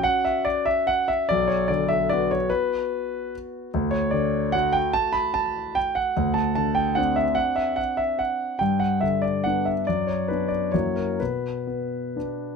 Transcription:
X:1
M:3/4
L:1/8
Q:1/4=146
K:Bm
V:1 name="Grand piano"
f e d e f e | d c d e d c | B4 z2 | z c d2 f g |
a b a2 g f- | f a a g f e | f e f e f2 | g f e d f e |
d c B d c ^A | B6 |]
V:2 name="Grand piano"
[CF]6 | B,,,2 D,2 [B,F]2- | [B,F]6 | D,,2 D,2 [A,F]2- |
[A,F]6 | D,,2 D,2 [=CD]2- | [=CD]6 | G,,2 D,2 [B,D]2 |
F,,2 [B,D]2 [F,,F,^A,E]2 | B,,2 B,2 [B,D]2 |]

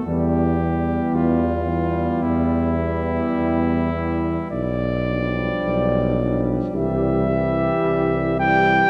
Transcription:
X:1
M:4/4
L:1/16
Q:1/4=54
K:Ephr
V:1 name="Cornet"
G4 F4 E8 | d6- d z e6 g2 |]
V:2 name="French horn section"
B,2 B,4 B,4 B,4 B,2 | z2 D4 D2 G2 G4 G2 |]
V:3 name="Trombone section" clef=bass
G,2 G,4 G,4 G,4 G,2 | z2 G,4 G,2 G,2 G,4 G,2 |]
V:4 name="Trombone" clef=bass
E,2 E,4 E,4 E,4 E,2 | z2 F,4 F,2 E,2 E,4 E,2 |]
V:5 name="Tuba" clef=bass
E,,4 E,,4 E,,4 E,,4 | B,,,4 B,,,4 C,,4 C,,4 |]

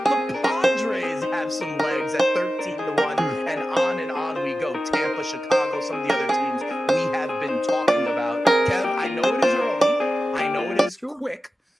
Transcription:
X:1
M:4/4
L:1/16
Q:1/4=154
K:Bbmix
V:1 name="Five-string banjo"
A4 B2 c6 z4 | z2 B4 c6 z2 B2 | A6 c6 z4 | z2 B6 c4 z2 B2 |
A6 c6 z2 c2 | d6 B8 c2 | c4 d8 z2 d2 |]
V:2 name="Clean electric guitar"
[CA]3 [DB] [CA]6 [CA]2 [Ec]4 | [EB]3 [Ec] [EB]6 [DB]2 [EA]2 [B,G]2 | [CA]3 [DB] [CA]6 [CA]2 [Fc]4 | [EB]3 [Ec] [EB]6 [DB]2 [CA]2 [B,G]2 |
[CA]3 [DB] [CA]6 [CA]2 [Ec]4 | [B,F]2 [DB]4 [CA]4 [B,G]2 [B,F]2 [CA]2 | [B,F]2 [DB]4 [CA]4 [B,G]2 [B,F]4 |]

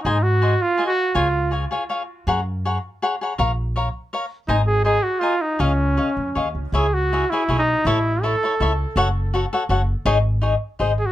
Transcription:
X:1
M:3/4
L:1/16
Q:1/4=162
K:Db
V:1 name="Cavaquinho"
[Acea]2 z2 [Acea]2 z2 [Acea]2 z2 | [Adfa]2 z2 [Adfa]2 [Adfa]2 [Adfa]2 z2 | [Adgb]2 z2 [Adgb]2 z2 [Adgb]2 [Adgb]2 | [Bdfb]2 z2 [Bdfb]2 z2 [Bdfb]2 z2 |
[ceab]2 z2 [ceab]2 z2 [ceab]2 z2 | [Adef]2 z2 [Adef]2 z2 [Adef]2 z2 | [K:C#m] [EGce]2 z2 [EGce]2 [EGce]2 [EGce]2 z2 | [EAce]2 z2 [EAce]2 [EAce]2 [EAce]2 z2 |
[FAcf]2 z2 [FAcf]2 [FAcf]2 [FAcf]2 z2 | [DGcd]2 z2 [DGcd]2 z2 [DG^Bd]2 z2 |]
V:2 name="Trumpet"
E2 G4 F3 G3 | F4 z8 | z12 | z12 |
E2 A2 A2 G2 F2 E2 | D8- D2 z2 | [K:C#m] G2 F4 E3 D3 | E4 A6 z2 |
z12 | z8 z2 G F |]
V:3 name="Upright bass" clef=bass
A,,8 z4 | D,,8 z4 | G,,8 z4 | B,,,8 z4 |
A,,,8 z4 | D,,6 F,,2 E,,2 D,,2 | [K:C#m] C,,8 B,,,4 | A,,,8 C,,4 |
F,,,8 F,,,4 | G,,,8 G,,,4 |]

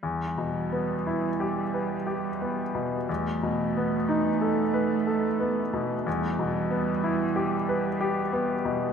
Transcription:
X:1
M:3/4
L:1/8
Q:1/4=61
K:Em
V:1 name="Grand piano"
(3E,, B,, B, (3E G B (3G B, B,, | (3E,, B,, B, (3^D A B (3A B, B,, | (3E,, B,, B, (3E G B (3G B, B,, |]
V:2 name="Cello" clef=bass
G,6 | A,6 | G,6 |]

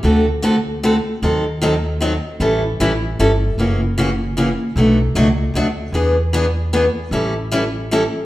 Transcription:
X:1
M:3/4
L:1/16
Q:"Swing" 1/4=153
K:Amix
V:1 name="Steel-string acoustic guitar"
[D,A,=CFA]2 z2 [D,A,CFA] z3 [D,A,CFA] z3 | [^D,F,^B,^DA]2 z2 [D,F,B,DA] z3 [D,F,B,DA] z3 | [E,G,CEA]2 z2 [E,G,CEA] z3 [E,G,CEA] z3 | [C,E,^A,CF]2 z2 [C,E,A,CF] z3 [C,E,A,CF] z3 |
[B,,F,A,DF]2 z2 [B,,F,A,DF] z3 [B,,F,A,DF] z3 | [E,B,D^G]2 z2 [E,B,DG] z3 [E,B,DG] z3 | [E,G,CEA]2 z2 [E,G,CEA] z3 [E,G,CEA] z3 |]
V:2 name="Upright bass" clef=bass
D,,12 | ^D,,12 | A,,,4 A,,,4 G,,,4 | F,,,12 |
B,,,4 C,,4 D,,4 | E,,12 | A,,,12 |]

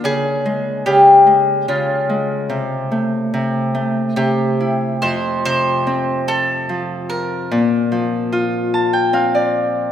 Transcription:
X:1
M:3/4
L:1/16
Q:1/4=73
K:F
V:1 name="Mandolin"
_A4 G4 F4- | F8 G4 | c2 c4 A4 B2- | B2 z8 z2 |]
V:2 name="Harp"
z12 | z12 | z12 | z6 a g f d3 |]
V:3 name="Harp" clef=bass
_D,2 _A,2 D,2 A,2 D,2 A,2 | C,2 A,2 C,2 A,2 C,2 E2 | F,,2 C,2 C4 F,4 | B,,2 F,2 F4 C4 |]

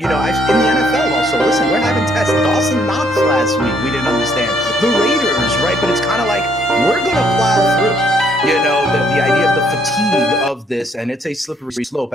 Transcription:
X:1
M:4/4
L:1/16
Q:1/4=69
K:Cm
V:1 name="Violin"
g4 f2 g f e4 c4 | d12 f4 | g3 f g =b a2 g4 a4 |]
V:2 name="Grand piano"
C,,2 [EGc]4 [EGc]2 G,,2 [EGc]4 [EGc]2 | C,,2 [DFB]4 [DFB]2 C,,2 [DFB]4 [DFB]2 | =B,,,2 [DGd]4 [DGd]2 B,,,2 [DGd]4 [DGd]2 |]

